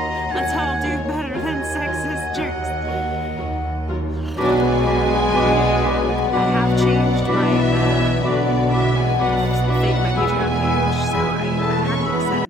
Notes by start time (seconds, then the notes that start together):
Already playing: D#2 D#3 A#3 D#4 A#4 D#5 A#5
0.08 F#4
0.32 D#2 F#3 D#4 F#4 A#4 F#5 G#5
0.57 A#3
0.82 F#3 D#4 F4 A#4 C#5
1.08 A#3
1.33 D#2 D#3 F#3 F4 A#4 D#5 G#5
1.59 D#4
1.84 F#3 A#3 F4 A#4
2.10 F#4
2.35 D#2 F#3 F#4 A#4 F#5
2.60 F#4
2.86 F#3 F#4 A#4
3.11 F#4
3.36 D#2 F#3 D#4 F#4 A#4
3.62 A#3
3.88 F#3 D#4 F4 A#4
4.14 A#3
4.37 B1 B2 F#3 G#3 D4 F#4 B4 G#5 D6
4.63 F#3 B3 F#4 D5
4.85 F#3 B3 D4 F#4 B4 D6
5.09 B3 D4 F#4 D5
5.33 B1 B2 F#3 D4 F#4 B4 D6
5.59 B3 F#4 B4 D5
5.83 F#3 D4 F#4 B4 D5 D6
6.09 B3 F#4 D5 F#5
6.31 B1 B2 F#3 D4 F#4 B4 D5 F#5 D6
6.56 B3 F#4 B4 D5
6.80 F#3 D4 F#4 B4 D6
7.04 B3 D4 F#4 D5
7.27 B1 B2 E3 F#3 D4 F#4 B4 E5 D6
7.52 F#3 B3 F#4 D5
7.75 F#3 B3 D4 F#4 B4 D6
8.00 B3 D4 F#4 D5
8.23 B1 B2 D3 F#3 D4 F#4 B4 D5 D6
8.47 B3 F#4 B4 D5
8.70 E3 F#3 D4 F#4 B4 D5 E5 D6
8.94 B3 F#4 D5 F#5 G#5
8.99 G#3
9.18 B1 B2 F#3 D4 F#4 B4 D5 F#5 D6
9.43 B3 F#4 B4 D5
9.67 E3 F#3 D4 F#4 B4 E5 D6
9.90 B3 D4 F#4 F#5
9.94 F#3 D5
10.14 E1 E2 G#3 B3 E4 G#4 B4 G#5 E6
10.18 B4
10.39 B2 G#3 B3 G#4 E5
10.63 B3 E4 G#4 B4 E6
10.88 G#3 B3 E4 G#4 E5
11.11 E1 E2 B3 E4 G#4 B4 E6
11.35 G#3 B3
11.40 G#4 E5
11.58 A3 B3 E4 G#4 B4 A5 E6
11.62 B4
11.82 G#3 B3 C#4 G#5 C#6
11.86 G#4 E5
12.06 E1 E2 B3 E4 G#4 B4 E5 B5 E6
12.10 B3 B4
12.29 G#3 B3
12.34 G#4 E5